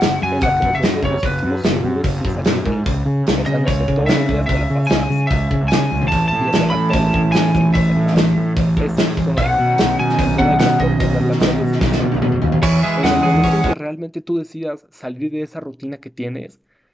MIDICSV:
0, 0, Header, 1, 5, 480
1, 0, Start_track
1, 0, Key_signature, 4, "major"
1, 0, Tempo, 406780
1, 1456, Time_signature, 4, 2, 24, 8
1, 16205, End_track
2, 0, Start_track
2, 0, Title_t, "Lead electric guitar"
2, 0, Program_c, 0, 29
2, 0, Note_on_c, 0, 78, 93
2, 214, Note_off_c, 0, 78, 0
2, 274, Note_on_c, 0, 80, 90
2, 502, Note_off_c, 0, 80, 0
2, 506, Note_on_c, 0, 78, 88
2, 872, Note_off_c, 0, 78, 0
2, 883, Note_on_c, 0, 76, 80
2, 1001, Note_off_c, 0, 76, 0
2, 1001, Note_on_c, 0, 75, 91
2, 1233, Note_off_c, 0, 75, 0
2, 1238, Note_on_c, 0, 73, 83
2, 1474, Note_off_c, 0, 73, 0
2, 1477, Note_on_c, 0, 71, 77
2, 2140, Note_off_c, 0, 71, 0
2, 4083, Note_on_c, 0, 75, 82
2, 4320, Note_off_c, 0, 75, 0
2, 4325, Note_on_c, 0, 73, 72
2, 4779, Note_off_c, 0, 73, 0
2, 4794, Note_on_c, 0, 76, 79
2, 5252, Note_off_c, 0, 76, 0
2, 5266, Note_on_c, 0, 76, 84
2, 5744, Note_on_c, 0, 80, 83
2, 5780, Note_off_c, 0, 76, 0
2, 6220, Note_on_c, 0, 76, 83
2, 6259, Note_off_c, 0, 80, 0
2, 6687, Note_off_c, 0, 76, 0
2, 6704, Note_on_c, 0, 80, 96
2, 7168, Note_off_c, 0, 80, 0
2, 7172, Note_on_c, 0, 81, 98
2, 7394, Note_off_c, 0, 81, 0
2, 7408, Note_on_c, 0, 81, 99
2, 7905, Note_on_c, 0, 83, 96
2, 7932, Note_off_c, 0, 81, 0
2, 8148, Note_on_c, 0, 81, 90
2, 8173, Note_off_c, 0, 83, 0
2, 8632, Note_off_c, 0, 81, 0
2, 8637, Note_on_c, 0, 80, 96
2, 9097, Note_off_c, 0, 80, 0
2, 9129, Note_on_c, 0, 76, 86
2, 10051, Note_off_c, 0, 76, 0
2, 11065, Note_on_c, 0, 78, 106
2, 11789, Note_off_c, 0, 78, 0
2, 11794, Note_on_c, 0, 80, 103
2, 12248, Note_off_c, 0, 80, 0
2, 12252, Note_on_c, 0, 78, 98
2, 12482, Note_off_c, 0, 78, 0
2, 12502, Note_on_c, 0, 78, 92
2, 12746, Note_on_c, 0, 75, 87
2, 12751, Note_off_c, 0, 78, 0
2, 12966, Note_off_c, 0, 75, 0
2, 12980, Note_on_c, 0, 75, 78
2, 14373, Note_off_c, 0, 75, 0
2, 14904, Note_on_c, 0, 73, 93
2, 15136, Note_off_c, 0, 73, 0
2, 15142, Note_on_c, 0, 76, 82
2, 15375, Note_off_c, 0, 76, 0
2, 15381, Note_on_c, 0, 78, 81
2, 16205, Note_off_c, 0, 78, 0
2, 16205, End_track
3, 0, Start_track
3, 0, Title_t, "Clean electric guitar"
3, 0, Program_c, 1, 27
3, 7208, Note_on_c, 1, 45, 72
3, 7220, Note_on_c, 1, 52, 66
3, 7228, Note_on_c, 1, 57, 67
3, 7238, Note_on_c, 1, 61, 84
3, 7245, Note_on_c, 1, 64, 83
3, 11049, Note_off_c, 1, 45, 0
3, 11054, Note_on_c, 1, 47, 68
3, 11059, Note_off_c, 1, 52, 0
3, 11064, Note_on_c, 1, 51, 88
3, 11068, Note_off_c, 1, 57, 0
3, 11074, Note_on_c, 1, 54, 77
3, 11075, Note_off_c, 1, 61, 0
3, 11077, Note_off_c, 1, 64, 0
3, 11079, Note_on_c, 1, 61, 85
3, 11087, Note_on_c, 1, 63, 86
3, 14894, Note_off_c, 1, 51, 0
3, 14896, Note_off_c, 1, 47, 0
3, 14898, Note_on_c, 1, 52, 73
3, 14906, Note_off_c, 1, 54, 0
3, 14909, Note_off_c, 1, 61, 0
3, 14913, Note_off_c, 1, 63, 0
3, 15142, Note_on_c, 1, 56, 64
3, 15363, Note_off_c, 1, 56, 0
3, 15377, Note_on_c, 1, 56, 66
3, 15612, Note_on_c, 1, 68, 67
3, 15857, Note_on_c, 1, 61, 66
3, 16080, Note_off_c, 1, 56, 0
3, 16094, Note_on_c, 1, 56, 62
3, 16205, Note_off_c, 1, 52, 0
3, 16205, Note_off_c, 1, 56, 0
3, 16205, Note_off_c, 1, 61, 0
3, 16205, Note_off_c, 1, 68, 0
3, 16205, End_track
4, 0, Start_track
4, 0, Title_t, "Fingered electric bass"
4, 0, Program_c, 2, 33
4, 21, Note_on_c, 2, 30, 84
4, 201, Note_off_c, 2, 30, 0
4, 261, Note_on_c, 2, 42, 89
4, 441, Note_off_c, 2, 42, 0
4, 494, Note_on_c, 2, 30, 91
4, 677, Note_off_c, 2, 30, 0
4, 733, Note_on_c, 2, 42, 82
4, 825, Note_off_c, 2, 42, 0
4, 862, Note_on_c, 2, 30, 76
4, 951, Note_off_c, 2, 30, 0
4, 982, Note_on_c, 2, 42, 96
4, 1162, Note_off_c, 2, 42, 0
4, 1210, Note_on_c, 2, 30, 104
4, 1395, Note_off_c, 2, 30, 0
4, 1454, Note_on_c, 2, 30, 83
4, 1637, Note_off_c, 2, 30, 0
4, 1695, Note_on_c, 2, 42, 88
4, 1878, Note_off_c, 2, 42, 0
4, 1933, Note_on_c, 2, 30, 85
4, 2117, Note_off_c, 2, 30, 0
4, 2164, Note_on_c, 2, 42, 85
4, 2352, Note_off_c, 2, 42, 0
4, 2408, Note_on_c, 2, 30, 102
4, 2594, Note_off_c, 2, 30, 0
4, 2645, Note_on_c, 2, 42, 85
4, 2741, Note_off_c, 2, 42, 0
4, 2773, Note_on_c, 2, 30, 81
4, 2866, Note_off_c, 2, 30, 0
4, 2894, Note_on_c, 2, 42, 89
4, 3079, Note_off_c, 2, 42, 0
4, 3134, Note_on_c, 2, 44, 104
4, 3319, Note_off_c, 2, 44, 0
4, 3376, Note_on_c, 2, 37, 84
4, 3560, Note_off_c, 2, 37, 0
4, 3604, Note_on_c, 2, 49, 95
4, 3793, Note_off_c, 2, 49, 0
4, 3855, Note_on_c, 2, 37, 79
4, 4039, Note_off_c, 2, 37, 0
4, 4090, Note_on_c, 2, 49, 88
4, 4277, Note_off_c, 2, 49, 0
4, 4343, Note_on_c, 2, 37, 97
4, 4525, Note_off_c, 2, 37, 0
4, 4580, Note_on_c, 2, 49, 87
4, 4672, Note_off_c, 2, 49, 0
4, 4699, Note_on_c, 2, 37, 80
4, 4791, Note_off_c, 2, 37, 0
4, 4820, Note_on_c, 2, 49, 96
4, 5003, Note_off_c, 2, 49, 0
4, 5062, Note_on_c, 2, 37, 101
4, 5245, Note_off_c, 2, 37, 0
4, 5300, Note_on_c, 2, 37, 92
4, 5483, Note_off_c, 2, 37, 0
4, 5542, Note_on_c, 2, 49, 94
4, 5725, Note_off_c, 2, 49, 0
4, 5778, Note_on_c, 2, 37, 81
4, 5962, Note_off_c, 2, 37, 0
4, 6016, Note_on_c, 2, 49, 88
4, 6201, Note_off_c, 2, 49, 0
4, 6261, Note_on_c, 2, 37, 97
4, 6445, Note_off_c, 2, 37, 0
4, 6501, Note_on_c, 2, 49, 84
4, 6593, Note_off_c, 2, 49, 0
4, 6627, Note_on_c, 2, 37, 83
4, 6717, Note_off_c, 2, 37, 0
4, 6748, Note_on_c, 2, 49, 90
4, 6930, Note_off_c, 2, 49, 0
4, 6981, Note_on_c, 2, 37, 98
4, 7165, Note_off_c, 2, 37, 0
4, 7220, Note_on_c, 2, 33, 91
4, 7405, Note_off_c, 2, 33, 0
4, 7465, Note_on_c, 2, 45, 91
4, 7648, Note_off_c, 2, 45, 0
4, 7706, Note_on_c, 2, 33, 80
4, 7889, Note_off_c, 2, 33, 0
4, 7953, Note_on_c, 2, 45, 88
4, 8133, Note_off_c, 2, 45, 0
4, 8186, Note_on_c, 2, 33, 101
4, 8369, Note_off_c, 2, 33, 0
4, 8423, Note_on_c, 2, 45, 82
4, 8516, Note_off_c, 2, 45, 0
4, 8556, Note_on_c, 2, 33, 84
4, 8644, Note_off_c, 2, 33, 0
4, 8672, Note_on_c, 2, 45, 100
4, 8852, Note_off_c, 2, 45, 0
4, 8905, Note_on_c, 2, 33, 103
4, 9088, Note_off_c, 2, 33, 0
4, 9151, Note_on_c, 2, 33, 97
4, 9332, Note_off_c, 2, 33, 0
4, 9389, Note_on_c, 2, 45, 94
4, 9571, Note_off_c, 2, 45, 0
4, 9616, Note_on_c, 2, 33, 87
4, 9803, Note_off_c, 2, 33, 0
4, 9875, Note_on_c, 2, 45, 85
4, 10054, Note_off_c, 2, 45, 0
4, 10110, Note_on_c, 2, 33, 102
4, 10291, Note_off_c, 2, 33, 0
4, 10346, Note_on_c, 2, 45, 82
4, 10438, Note_off_c, 2, 45, 0
4, 10476, Note_on_c, 2, 33, 83
4, 10564, Note_off_c, 2, 33, 0
4, 10593, Note_on_c, 2, 45, 93
4, 10773, Note_off_c, 2, 45, 0
4, 10823, Note_on_c, 2, 33, 97
4, 11007, Note_off_c, 2, 33, 0
4, 11060, Note_on_c, 2, 35, 90
4, 11245, Note_off_c, 2, 35, 0
4, 11314, Note_on_c, 2, 47, 92
4, 11493, Note_off_c, 2, 47, 0
4, 11549, Note_on_c, 2, 35, 85
4, 11730, Note_off_c, 2, 35, 0
4, 11784, Note_on_c, 2, 47, 99
4, 11967, Note_off_c, 2, 47, 0
4, 12024, Note_on_c, 2, 35, 104
4, 12207, Note_off_c, 2, 35, 0
4, 12263, Note_on_c, 2, 47, 85
4, 12355, Note_off_c, 2, 47, 0
4, 12384, Note_on_c, 2, 35, 82
4, 12476, Note_off_c, 2, 35, 0
4, 12496, Note_on_c, 2, 47, 97
4, 12682, Note_off_c, 2, 47, 0
4, 12742, Note_on_c, 2, 35, 99
4, 12925, Note_off_c, 2, 35, 0
4, 12984, Note_on_c, 2, 35, 84
4, 13167, Note_off_c, 2, 35, 0
4, 13215, Note_on_c, 2, 47, 99
4, 13401, Note_off_c, 2, 47, 0
4, 13462, Note_on_c, 2, 35, 88
4, 13645, Note_off_c, 2, 35, 0
4, 13702, Note_on_c, 2, 47, 96
4, 13885, Note_off_c, 2, 47, 0
4, 13937, Note_on_c, 2, 35, 103
4, 14122, Note_off_c, 2, 35, 0
4, 14198, Note_on_c, 2, 47, 90
4, 14283, Note_off_c, 2, 47, 0
4, 14320, Note_on_c, 2, 35, 81
4, 14405, Note_off_c, 2, 35, 0
4, 14430, Note_on_c, 2, 47, 92
4, 14610, Note_off_c, 2, 47, 0
4, 14663, Note_on_c, 2, 39, 100
4, 14845, Note_off_c, 2, 39, 0
4, 14900, Note_on_c, 2, 40, 87
4, 15083, Note_off_c, 2, 40, 0
4, 15145, Note_on_c, 2, 52, 83
4, 15326, Note_off_c, 2, 52, 0
4, 15379, Note_on_c, 2, 40, 87
4, 15562, Note_off_c, 2, 40, 0
4, 15616, Note_on_c, 2, 52, 102
4, 15709, Note_off_c, 2, 52, 0
4, 15732, Note_on_c, 2, 40, 81
4, 15827, Note_off_c, 2, 40, 0
4, 15859, Note_on_c, 2, 52, 110
4, 15951, Note_off_c, 2, 52, 0
4, 16093, Note_on_c, 2, 40, 93
4, 16205, Note_off_c, 2, 40, 0
4, 16205, End_track
5, 0, Start_track
5, 0, Title_t, "Drums"
5, 10, Note_on_c, 9, 46, 50
5, 23, Note_on_c, 9, 38, 111
5, 128, Note_off_c, 9, 46, 0
5, 141, Note_off_c, 9, 38, 0
5, 484, Note_on_c, 9, 46, 46
5, 494, Note_on_c, 9, 36, 110
5, 602, Note_off_c, 9, 46, 0
5, 612, Note_off_c, 9, 36, 0
5, 734, Note_on_c, 9, 36, 77
5, 852, Note_off_c, 9, 36, 0
5, 973, Note_on_c, 9, 46, 49
5, 986, Note_on_c, 9, 38, 110
5, 1091, Note_off_c, 9, 46, 0
5, 1104, Note_off_c, 9, 38, 0
5, 1210, Note_on_c, 9, 36, 74
5, 1328, Note_off_c, 9, 36, 0
5, 1450, Note_on_c, 9, 46, 44
5, 1451, Note_on_c, 9, 36, 95
5, 1568, Note_off_c, 9, 46, 0
5, 1569, Note_off_c, 9, 36, 0
5, 1929, Note_on_c, 9, 46, 49
5, 1942, Note_on_c, 9, 38, 108
5, 2047, Note_off_c, 9, 46, 0
5, 2060, Note_off_c, 9, 38, 0
5, 2406, Note_on_c, 9, 46, 50
5, 2410, Note_on_c, 9, 36, 98
5, 2524, Note_off_c, 9, 46, 0
5, 2528, Note_off_c, 9, 36, 0
5, 2651, Note_on_c, 9, 36, 82
5, 2769, Note_off_c, 9, 36, 0
5, 2886, Note_on_c, 9, 46, 53
5, 2899, Note_on_c, 9, 38, 121
5, 3004, Note_off_c, 9, 46, 0
5, 3017, Note_off_c, 9, 38, 0
5, 3133, Note_on_c, 9, 36, 74
5, 3251, Note_off_c, 9, 36, 0
5, 3376, Note_on_c, 9, 36, 100
5, 3377, Note_on_c, 9, 46, 48
5, 3494, Note_off_c, 9, 36, 0
5, 3495, Note_off_c, 9, 46, 0
5, 3854, Note_on_c, 9, 46, 54
5, 3867, Note_on_c, 9, 38, 110
5, 3972, Note_off_c, 9, 46, 0
5, 3985, Note_off_c, 9, 38, 0
5, 4339, Note_on_c, 9, 36, 107
5, 4340, Note_on_c, 9, 46, 50
5, 4457, Note_off_c, 9, 36, 0
5, 4458, Note_off_c, 9, 46, 0
5, 4579, Note_on_c, 9, 36, 75
5, 4697, Note_off_c, 9, 36, 0
5, 4818, Note_on_c, 9, 46, 51
5, 4831, Note_on_c, 9, 38, 111
5, 4936, Note_off_c, 9, 46, 0
5, 4949, Note_off_c, 9, 38, 0
5, 5060, Note_on_c, 9, 36, 77
5, 5178, Note_off_c, 9, 36, 0
5, 5299, Note_on_c, 9, 46, 46
5, 5300, Note_on_c, 9, 36, 100
5, 5417, Note_off_c, 9, 46, 0
5, 5418, Note_off_c, 9, 36, 0
5, 5778, Note_on_c, 9, 46, 50
5, 5791, Note_on_c, 9, 38, 111
5, 5896, Note_off_c, 9, 46, 0
5, 5909, Note_off_c, 9, 38, 0
5, 6262, Note_on_c, 9, 36, 107
5, 6262, Note_on_c, 9, 46, 46
5, 6380, Note_off_c, 9, 36, 0
5, 6380, Note_off_c, 9, 46, 0
5, 6500, Note_on_c, 9, 36, 76
5, 6618, Note_off_c, 9, 36, 0
5, 6736, Note_on_c, 9, 46, 50
5, 6749, Note_on_c, 9, 38, 117
5, 6854, Note_off_c, 9, 46, 0
5, 6867, Note_off_c, 9, 38, 0
5, 6979, Note_on_c, 9, 48, 51
5, 7097, Note_off_c, 9, 48, 0
5, 7100, Note_on_c, 9, 43, 79
5, 7218, Note_off_c, 9, 43, 0
5, 7219, Note_on_c, 9, 46, 50
5, 7222, Note_on_c, 9, 36, 91
5, 7337, Note_off_c, 9, 46, 0
5, 7340, Note_off_c, 9, 36, 0
5, 7701, Note_on_c, 9, 46, 55
5, 7714, Note_on_c, 9, 38, 117
5, 7819, Note_off_c, 9, 46, 0
5, 7832, Note_off_c, 9, 38, 0
5, 8179, Note_on_c, 9, 46, 53
5, 8183, Note_on_c, 9, 36, 107
5, 8297, Note_off_c, 9, 46, 0
5, 8301, Note_off_c, 9, 36, 0
5, 8426, Note_on_c, 9, 36, 80
5, 8544, Note_off_c, 9, 36, 0
5, 8659, Note_on_c, 9, 46, 49
5, 8672, Note_on_c, 9, 38, 112
5, 8777, Note_off_c, 9, 46, 0
5, 8790, Note_off_c, 9, 38, 0
5, 8905, Note_on_c, 9, 36, 74
5, 9023, Note_off_c, 9, 36, 0
5, 9141, Note_on_c, 9, 46, 46
5, 9147, Note_on_c, 9, 36, 99
5, 9259, Note_off_c, 9, 46, 0
5, 9265, Note_off_c, 9, 36, 0
5, 9525, Note_on_c, 9, 38, 33
5, 9628, Note_on_c, 9, 46, 47
5, 9641, Note_off_c, 9, 38, 0
5, 9641, Note_on_c, 9, 38, 108
5, 9746, Note_off_c, 9, 46, 0
5, 9759, Note_off_c, 9, 38, 0
5, 10109, Note_on_c, 9, 36, 102
5, 10112, Note_on_c, 9, 46, 48
5, 10227, Note_off_c, 9, 36, 0
5, 10230, Note_off_c, 9, 46, 0
5, 10347, Note_on_c, 9, 36, 82
5, 10465, Note_off_c, 9, 36, 0
5, 10587, Note_on_c, 9, 46, 54
5, 10600, Note_on_c, 9, 38, 108
5, 10705, Note_off_c, 9, 46, 0
5, 10718, Note_off_c, 9, 38, 0
5, 10824, Note_on_c, 9, 36, 77
5, 10942, Note_off_c, 9, 36, 0
5, 11064, Note_on_c, 9, 36, 102
5, 11065, Note_on_c, 9, 46, 51
5, 11182, Note_off_c, 9, 36, 0
5, 11183, Note_off_c, 9, 46, 0
5, 11541, Note_on_c, 9, 46, 55
5, 11554, Note_on_c, 9, 38, 112
5, 11659, Note_off_c, 9, 46, 0
5, 11672, Note_off_c, 9, 38, 0
5, 11911, Note_on_c, 9, 38, 32
5, 12021, Note_on_c, 9, 36, 103
5, 12023, Note_on_c, 9, 46, 57
5, 12029, Note_off_c, 9, 38, 0
5, 12139, Note_off_c, 9, 36, 0
5, 12141, Note_off_c, 9, 46, 0
5, 12262, Note_on_c, 9, 36, 82
5, 12380, Note_off_c, 9, 36, 0
5, 12500, Note_on_c, 9, 46, 54
5, 12513, Note_on_c, 9, 38, 117
5, 12618, Note_off_c, 9, 46, 0
5, 12631, Note_off_c, 9, 38, 0
5, 12741, Note_on_c, 9, 36, 74
5, 12859, Note_off_c, 9, 36, 0
5, 12983, Note_on_c, 9, 36, 104
5, 12988, Note_on_c, 9, 46, 47
5, 13101, Note_off_c, 9, 36, 0
5, 13106, Note_off_c, 9, 46, 0
5, 13354, Note_on_c, 9, 38, 30
5, 13457, Note_on_c, 9, 46, 50
5, 13470, Note_off_c, 9, 38, 0
5, 13470, Note_on_c, 9, 38, 111
5, 13575, Note_off_c, 9, 46, 0
5, 13588, Note_off_c, 9, 38, 0
5, 13832, Note_on_c, 9, 38, 33
5, 13939, Note_on_c, 9, 36, 106
5, 13940, Note_off_c, 9, 38, 0
5, 13940, Note_on_c, 9, 38, 56
5, 14057, Note_off_c, 9, 36, 0
5, 14058, Note_off_c, 9, 38, 0
5, 14067, Note_on_c, 9, 38, 54
5, 14172, Note_on_c, 9, 48, 71
5, 14185, Note_off_c, 9, 38, 0
5, 14290, Note_off_c, 9, 48, 0
5, 14299, Note_on_c, 9, 48, 66
5, 14417, Note_off_c, 9, 48, 0
5, 14421, Note_on_c, 9, 47, 85
5, 14539, Note_off_c, 9, 47, 0
5, 14539, Note_on_c, 9, 45, 71
5, 14652, Note_on_c, 9, 43, 79
5, 14657, Note_off_c, 9, 45, 0
5, 14770, Note_off_c, 9, 43, 0
5, 14777, Note_on_c, 9, 43, 84
5, 14895, Note_off_c, 9, 43, 0
5, 14901, Note_on_c, 9, 36, 100
5, 14902, Note_on_c, 9, 49, 101
5, 15019, Note_off_c, 9, 36, 0
5, 15020, Note_off_c, 9, 49, 0
5, 15384, Note_on_c, 9, 46, 59
5, 15397, Note_on_c, 9, 38, 103
5, 15502, Note_off_c, 9, 46, 0
5, 15515, Note_off_c, 9, 38, 0
5, 15856, Note_on_c, 9, 36, 83
5, 15857, Note_on_c, 9, 46, 56
5, 15974, Note_off_c, 9, 36, 0
5, 15975, Note_off_c, 9, 46, 0
5, 16095, Note_on_c, 9, 36, 76
5, 16205, Note_off_c, 9, 36, 0
5, 16205, End_track
0, 0, End_of_file